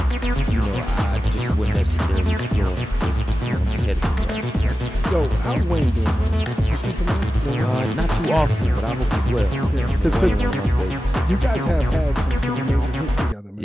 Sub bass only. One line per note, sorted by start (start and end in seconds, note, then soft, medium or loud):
0.00 0.16 B1 loud
0.22 0.32 F#1 medium
0.36 0.45 F#1 medium
0.48 0.58 A1 medium
0.87 0.96 E1 medium
1.24 1.34 A1 medium
1.49 1.60 C#2 medium
1.75 2.34 E2 medium
2.51 2.61 A1 loud
2.90 2.99 E1 loud
3.27 3.38 A1 medium
3.53 3.86 A2 loud
3.92 4.10 E1 medium
4.17 4.26 E1 loud
4.55 4.65 A1 loud
4.93 5.02 E1 medium
5.31 5.41 A1 medium
5.56 5.66 C#2 medium
5.82 6.41 E2 medium
6.58 6.68 A1 medium
6.97 7.06 E1 medium
7.34 7.44 A1 medium
7.60 7.93 A2 loud
7.99 8.17 E1 medium
8.36 8.46 A1 medium
8.49 8.58 A2 medium
8.61 8.71 B1 loud
9.00 9.09 F#1 medium
9.38 9.48 B1 medium
9.63 9.73 D#2 medium
9.88 10.47 F#1 medium
10.65 10.75 B1 loud
11.04 11.13 F#1 medium
11.41 11.51 B1 medium
11.66 12.00 F#1 loud
12.05 12.24 F#1 medium
12.31 12.40 F#1 loud
12.68 12.78 B1 loud
13.07 13.16 F#1 medium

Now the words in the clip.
you know, I just wouldn't necessarily explore because you know I'm just headed somewhere else. Right. Yo, how's Wayne doing, man? You, you speak to Wayne? Lil Wayne? Uh, not too often, Right. but I hope he's well, man. Yeah, You know, Wayne, one of my favorites. you guys have had some some amazing hits together, man.